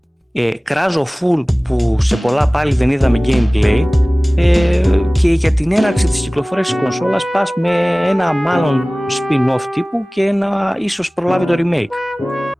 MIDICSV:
0, 0, Header, 1, 5, 480
1, 0, Start_track
1, 0, Key_signature, 2, "minor"
1, 0, Tempo, 612245
1, 1167, Time_signature, 4, 2, 24, 8
1, 9831, End_track
2, 0, Start_track
2, 0, Title_t, "Muted trumpet"
2, 0, Program_c, 0, 59
2, 4979, Note_on_c, 0, 65, 61
2, 5014, Note_on_c, 0, 66, 88
2, 5026, Note_off_c, 0, 65, 0
2, 5495, Note_on_c, 0, 71, 101
2, 5507, Note_off_c, 0, 66, 0
2, 5984, Note_on_c, 0, 69, 92
2, 5996, Note_off_c, 0, 71, 0
2, 6460, Note_on_c, 0, 68, 89
2, 6471, Note_off_c, 0, 69, 0
2, 6785, Note_on_c, 0, 66, 86
2, 6796, Note_off_c, 0, 68, 0
2, 6936, Note_off_c, 0, 66, 0
2, 6943, Note_on_c, 0, 67, 88
2, 7864, Note_off_c, 0, 67, 0
2, 9335, Note_on_c, 0, 71, 95
2, 9554, Note_off_c, 0, 71, 0
2, 9571, Note_on_c, 0, 73, 97
2, 9831, Note_off_c, 0, 73, 0
2, 9831, End_track
3, 0, Start_track
3, 0, Title_t, "Upright piano"
3, 0, Program_c, 1, 0
3, 2355, Note_on_c, 1, 57, 73
3, 2362, Note_on_c, 1, 61, 69
3, 2369, Note_on_c, 1, 62, 69
3, 2376, Note_on_c, 1, 66, 80
3, 2549, Note_off_c, 1, 57, 0
3, 2552, Note_off_c, 1, 61, 0
3, 2556, Note_off_c, 1, 62, 0
3, 2559, Note_off_c, 1, 66, 0
3, 2835, Note_on_c, 1, 55, 79
3, 2843, Note_on_c, 1, 59, 79
3, 2850, Note_on_c, 1, 60, 58
3, 2858, Note_on_c, 1, 66, 88
3, 2899, Note_on_c, 1, 61, 74
3, 2914, Note_off_c, 1, 60, 0
3, 3622, Note_off_c, 1, 55, 0
3, 3626, Note_off_c, 1, 59, 0
3, 3634, Note_off_c, 1, 66, 0
3, 3654, Note_off_c, 1, 61, 0
3, 3791, Note_on_c, 1, 55, 70
3, 3800, Note_on_c, 1, 59, 70
3, 3807, Note_on_c, 1, 61, 62
3, 3814, Note_on_c, 1, 66, 74
3, 3987, Note_off_c, 1, 55, 0
3, 3991, Note_off_c, 1, 59, 0
3, 3995, Note_off_c, 1, 61, 0
3, 3998, Note_off_c, 1, 66, 0
3, 4517, Note_on_c, 1, 55, 65
3, 4524, Note_on_c, 1, 59, 61
3, 4533, Note_on_c, 1, 61, 62
3, 4541, Note_on_c, 1, 66, 79
3, 4884, Note_off_c, 1, 55, 0
3, 4888, Note_off_c, 1, 59, 0
3, 4892, Note_off_c, 1, 61, 0
3, 4896, Note_off_c, 1, 66, 0
3, 5238, Note_on_c, 1, 47, 57
3, 5243, Note_on_c, 1, 57, 53
3, 5248, Note_on_c, 1, 61, 57
3, 5252, Note_on_c, 1, 62, 49
3, 5257, Note_on_c, 1, 66, 66
3, 5544, Note_off_c, 1, 47, 0
3, 5546, Note_off_c, 1, 57, 0
3, 5549, Note_off_c, 1, 61, 0
3, 5551, Note_off_c, 1, 62, 0
3, 5553, Note_off_c, 1, 66, 0
3, 6677, Note_on_c, 1, 49, 75
3, 6683, Note_on_c, 1, 55, 74
3, 6688, Note_on_c, 1, 59, 70
3, 6695, Note_on_c, 1, 61, 68
3, 6700, Note_on_c, 1, 78, 88
3, 7463, Note_off_c, 1, 49, 0
3, 7466, Note_off_c, 1, 55, 0
3, 7469, Note_off_c, 1, 59, 0
3, 7472, Note_off_c, 1, 61, 0
3, 7475, Note_off_c, 1, 78, 0
3, 8837, Note_on_c, 1, 49, 74
3, 8841, Note_on_c, 1, 56, 71
3, 8849, Note_on_c, 1, 59, 76
3, 8856, Note_on_c, 1, 62, 73
3, 8859, Note_on_c, 1, 65, 84
3, 9030, Note_off_c, 1, 49, 0
3, 9032, Note_off_c, 1, 56, 0
3, 9036, Note_off_c, 1, 59, 0
3, 9039, Note_off_c, 1, 62, 0
3, 9041, Note_off_c, 1, 65, 0
3, 9555, Note_on_c, 1, 49, 62
3, 9558, Note_on_c, 1, 56, 58
3, 9564, Note_on_c, 1, 59, 55
3, 9572, Note_on_c, 1, 62, 56
3, 9575, Note_on_c, 1, 65, 62
3, 9749, Note_off_c, 1, 49, 0
3, 9750, Note_off_c, 1, 56, 0
3, 9753, Note_off_c, 1, 59, 0
3, 9757, Note_off_c, 1, 62, 0
3, 9759, Note_off_c, 1, 65, 0
3, 9831, End_track
4, 0, Start_track
4, 0, Title_t, "Upright bass"
4, 0, Program_c, 2, 32
4, 1167, Note_on_c, 2, 35, 83
4, 1533, Note_off_c, 2, 35, 0
4, 1885, Note_on_c, 2, 33, 73
4, 2252, Note_off_c, 2, 33, 0
4, 2359, Note_on_c, 2, 33, 76
4, 2605, Note_off_c, 2, 33, 0
4, 2605, Note_on_c, 2, 35, 85
4, 2846, Note_off_c, 2, 35, 0
4, 2846, Note_on_c, 2, 37, 66
4, 3029, Note_off_c, 2, 37, 0
4, 3083, Note_on_c, 2, 37, 88
4, 4278, Note_off_c, 2, 37, 0
4, 4278, Note_on_c, 2, 33, 83
4, 4465, Note_off_c, 2, 33, 0
4, 4766, Note_on_c, 2, 34, 72
4, 4949, Note_off_c, 2, 34, 0
4, 9831, End_track
5, 0, Start_track
5, 0, Title_t, "Drums"
5, 1165, Note_on_c, 9, 42, 73
5, 1166, Note_on_c, 9, 36, 102
5, 1244, Note_off_c, 9, 42, 0
5, 1245, Note_off_c, 9, 36, 0
5, 1408, Note_on_c, 9, 42, 71
5, 1486, Note_off_c, 9, 42, 0
5, 1561, Note_on_c, 9, 36, 79
5, 1639, Note_off_c, 9, 36, 0
5, 1640, Note_on_c, 9, 42, 108
5, 1655, Note_on_c, 9, 38, 106
5, 1718, Note_off_c, 9, 42, 0
5, 1733, Note_off_c, 9, 38, 0
5, 1793, Note_on_c, 9, 42, 46
5, 1871, Note_off_c, 9, 42, 0
5, 1886, Note_on_c, 9, 36, 82
5, 1886, Note_on_c, 9, 42, 61
5, 1965, Note_off_c, 9, 36, 0
5, 1965, Note_off_c, 9, 42, 0
5, 2126, Note_on_c, 9, 36, 60
5, 2127, Note_on_c, 9, 42, 81
5, 2204, Note_off_c, 9, 36, 0
5, 2205, Note_off_c, 9, 42, 0
5, 2358, Note_on_c, 9, 36, 82
5, 2358, Note_on_c, 9, 42, 58
5, 2436, Note_off_c, 9, 36, 0
5, 2437, Note_off_c, 9, 42, 0
5, 2599, Note_on_c, 9, 42, 72
5, 2613, Note_on_c, 9, 38, 91
5, 2677, Note_off_c, 9, 42, 0
5, 2691, Note_off_c, 9, 38, 0
5, 2842, Note_on_c, 9, 42, 72
5, 2845, Note_on_c, 9, 36, 85
5, 2920, Note_off_c, 9, 42, 0
5, 2924, Note_off_c, 9, 36, 0
5, 3083, Note_on_c, 9, 36, 93
5, 3083, Note_on_c, 9, 42, 66
5, 3161, Note_off_c, 9, 42, 0
5, 3162, Note_off_c, 9, 36, 0
5, 3325, Note_on_c, 9, 42, 78
5, 3404, Note_off_c, 9, 42, 0
5, 3479, Note_on_c, 9, 36, 92
5, 3558, Note_off_c, 9, 36, 0
5, 3561, Note_on_c, 9, 42, 102
5, 3575, Note_on_c, 9, 38, 100
5, 3639, Note_off_c, 9, 42, 0
5, 3654, Note_off_c, 9, 38, 0
5, 3710, Note_on_c, 9, 42, 43
5, 3789, Note_off_c, 9, 42, 0
5, 3796, Note_on_c, 9, 42, 66
5, 3803, Note_on_c, 9, 36, 76
5, 3875, Note_off_c, 9, 42, 0
5, 3881, Note_off_c, 9, 36, 0
5, 4041, Note_on_c, 9, 42, 89
5, 4044, Note_on_c, 9, 36, 71
5, 4119, Note_off_c, 9, 42, 0
5, 4123, Note_off_c, 9, 36, 0
5, 4278, Note_on_c, 9, 42, 64
5, 4279, Note_on_c, 9, 36, 86
5, 4356, Note_off_c, 9, 42, 0
5, 4357, Note_off_c, 9, 36, 0
5, 4515, Note_on_c, 9, 42, 74
5, 4529, Note_on_c, 9, 38, 92
5, 4594, Note_off_c, 9, 42, 0
5, 4608, Note_off_c, 9, 38, 0
5, 4677, Note_on_c, 9, 36, 90
5, 4755, Note_off_c, 9, 36, 0
5, 4759, Note_on_c, 9, 42, 80
5, 4838, Note_off_c, 9, 42, 0
5, 9831, End_track
0, 0, End_of_file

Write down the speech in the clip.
Ε, κράζο full που σε πολλά πάλι δεν είδαμε gameplay ε, και για την έναρξη της κυκλοφορίας της κονσόλας πας με ένα μάλλον spin-off τύπου και ένα ίσως προλάβει το remake.